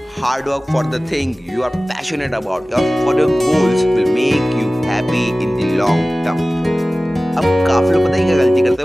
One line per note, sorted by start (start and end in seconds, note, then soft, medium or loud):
0.00 0.11 E3 medium
0.00 1.17 G#4 soft
0.17 0.63 G#3 soft
0.68 0.94 D#3 soft
0.95 1.20 E3 soft
1.20 1.67 F#2 medium
1.48 2.73 F#4 soft
1.73 2.19 F#3 soft
2.25 2.71 C#3 soft
2.76 4.27 B2 medium
2.76 3.27 D#4 medium
2.76 3.27 F#4 medium
2.76 3.53 C#5 medium
3.28 3.40 D#4 medium
3.40 4.30 F#4 medium
3.52 5.07 F#3 medium
3.52 4.27 A#4 medium
4.06 4.28 D#4 medium
4.30 5.82 B2 medium
4.30 5.59 D#4 medium
4.30 4.82 A4 medium
4.30 5.08 B4 medium
4.83 5.83 A4 medium
5.08 5.85 F#3 medium
5.08 5.82 B4 medium
5.61 5.83 D#4 medium
5.86 7.38 E3 medium
5.86 7.14 B3 medium
5.86 6.37 G#4 medium
5.86 6.64 B4 medium
6.38 7.38 G#4 medium
6.64 7.38 G#3 medium
6.64 7.38 A#4 medium
7.15 7.41 B3 medium
7.41 8.77 F#2 loud
7.41 8.70 C#4 medium
7.41 7.93 F#4 medium
7.41 8.18 A#4 medium
7.93 8.77 F#4 medium
8.18 8.77 F#3 medium
8.18 8.77 B4 medium
8.71 8.77 C#4 medium